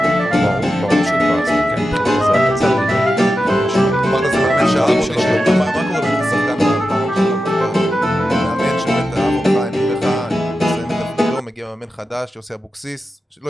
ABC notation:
X:1
M:4/4
L:1/8
Q:"Swing" 1/4=210
K:Am
V:1 name="Melodica"
e d f2 z2 d e- | e d e2 z B c ^d | e G B d e f d B | c E G B c ^c d e |
^d z3 a ^c ^f a | ^g f e d2 z ^G A | A G3 A c c B | A B c4 z2 |
z8 | z6 ^G A |]
V:2 name="Steel-string acoustic guitar"
[D,F,CDA] z [D,F,CDA] z [D,F,CDA] z [D,F,CDA] z | [E,B,D^G] z [E,B,DG] z [E,B,DG] z [E,B,DG] z | [C,G,B,EG] z [C,G,B,EG] z [C,G,B,EG] z [C,G,B,EG] z | [E,G,CEA] z [E,G,CEA] z [E,G,CEA] z [E,G,CEA] z |
[B,,^F,A,^D^F] z [B,,F,A,DF] z [B,,F,A,DF] z [B,,F,A,DF] z | [E,B,D^G] z [E,B,DG] z [E,B,DG] z [E,B,DG] z | [E,G,CEA] z [E,G,CEA] z [E,G,CEA] z [E,G,CEA] z | [F,CEA] z [F,CEA] z [F,CEA] z [F,CEA] z |
[D,G,CDG] z [D,G,CDG] z [D,G,CDG] z [D,G,CDG] z | [E,^G,B,E^G] z [E,G,B,EG] z [E,G,B,EG] z [E,G,B,EG] z |]
V:3 name="Upright bass" clef=bass
D,, z C,,2 G,,2 F,,2 | E,,2 D,,2 B,,,2 ^G,,,2 | C,,2 A,,,2 G,,,2 B,,,2 | A,,, z C,,2 D,,2 E,, z |
B,,2 A,, z ^G,,2 ^F,,2 | E,,2 A,,,2 B,,,2 ^G,,,2 | A,,,2 B,,,2 A,,,2 G,,,2 | F,,,4 B,,,2 C,,2 |
D,,4 A,,,4 | E,,4 B,,,4 |]